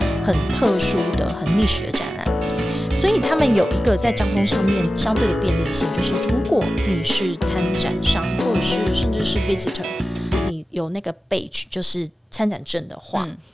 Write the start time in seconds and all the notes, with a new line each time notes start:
0.00 A1 G#3 E4 F#4 G#4 D5, kick, closed hi-hat
0.17 muted clean electric guitar stroke, closed hi-hat
0.33 F#4 G#4 D5, kick, closed hi-hat
0.49 B1 F#4 G#4 E5, closed hi-hat
0.64 G#3 E4 F#4 B4, muted clean electric guitar stroke, snare
0.81 B1 F#4 G#4 D5, closed hi-hat
0.97 G#3 E4 F#4 G#4 D5, snare, closed hi-hat
1.13 B1, muted clean electric guitar stroke, kick, closed hi-hat
1.29 muted clean electric guitar stroke, closed hi-hat
1.46 A1 F#4 G#4 D5, closed hi-hat
1.62 A2 F#4 G#4 D5, kick, closed hi-hat
1.78 muted clean electric guitar stroke, closed hi-hat
1.94 F#4 G#4 D5, snare
2.10 muted clean electric guitar stroke, closed hi-hat
2.26 A1 B3 D4 A4 C#5, muted clean electric guitar stroke, kick, closed hi-hat
2.42 D4 A4 C#5, closed hi-hat
2.58 A1 D4 A4 C#5, closed hi-hat
2.74 muted clean electric guitar stroke, closed hi-hat
2.91 D4 A4 C#5, kick, closed hi-hat
3.06 B1 D4 A4 C#5, closed hi-hat
3.22 B3 D4 A4 C#5, muted clean electric guitar stroke, snare
3.39 C#2 D4 A4 C#5, closed hi-hat
3.55 B3 D4 A4 C#5 D5, closed hi-hat
3.71 A1, muted clean electric guitar stroke, kick, snare, closed hi-hat
3.87 kick, closed hi-hat
4.03 A2, muted clean electric guitar stroke, closed hi-hat
4.19 D4 A4 C#5, kick, closed hi-hat
4.36 A2, muted clean electric guitar stroke, closed hi-hat
4.51 A#1 A#3 D4 A4 C5, muted clean electric guitar stroke, snare
4.68 C2 D4 A4 C5, closed hi-hat
4.84 A#1, muted clean electric guitar stroke, closed hi-hat
5.00 A#1, muted clean electric guitar stroke, closed hi-hat
5.14 A1 A3 C#4 G#4 B4, kick, closed hi-hat
5.32 muted clean electric guitar stroke, closed hi-hat
5.48 C#4 G#4 B4, kick, closed hi-hat
5.65 B1 C#4 G#4 C#5, closed hi-hat
5.80 A3 C#4 G#4 B4, muted clean electric guitar stroke, snare
5.97 B1 C#4 G#4 B4, closed hi-hat
6.12 A3 C#4 G#4 B4 C#5, snare, closed hi-hat
6.29 B1, muted clean electric guitar stroke, kick, closed hi-hat
6.45 muted clean electric guitar stroke, closed hi-hat
6.61 A1 C#4 G#4 B4, closed hi-hat
6.78 A2 C#4 G#4 B4, kick, closed hi-hat
6.94 muted clean electric guitar stroke, closed hi-hat
7.09 C#4 G#4 B4, snare
7.26 muted clean electric guitar stroke, closed hi-hat
7.41 A1 F#3 D4 E4 B4, muted clean electric guitar stroke, kick, closed hi-hat
7.58 F#4 B4 E5, closed hi-hat
7.74 A1 F#4 B4 E5, closed hi-hat
7.91 muted clean electric guitar stroke, closed hi-hat
8.06 F#4 B4 E5, kick, closed hi-hat
8.22 B1 F#4 B4 E5, closed hi-hat
8.38 F#3 D4 E4 B4, muted clean electric guitar stroke, snare
8.55 C#2 F#4 B4 E5, closed hi-hat
8.69 F#3 D4 E4 F#4 B4 F#5, closed hi-hat
8.86 B1, muted clean electric guitar stroke, kick, snare, closed hi-hat
9.02 kick, closed hi-hat
9.19 A1, muted clean electric guitar stroke, closed hi-hat
9.35 A2 F#4 B4 E5, kick, closed hi-hat
9.51 muted clean electric guitar stroke, closed hi-hat
9.67 muted clean electric guitar stroke, snare
9.83 F#4 B4 E5, closed hi-hat
9.99 A#1, muted clean electric guitar stroke, closed hi-hat
10.16 muted clean electric guitar stroke, closed hi-hat
10.31 A1 F#3 D4 E4 F#4 G#4 D5, kick, closed hi-hat
10.48 muted clean electric guitar stroke, closed hi-hat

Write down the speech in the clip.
很特殊的、很 niche 的展览。所以他们有一个在交通上面相对的便利性，就是如果你是参展商，或者是甚至是 visitor，你有那个 badge，就是参展证的话。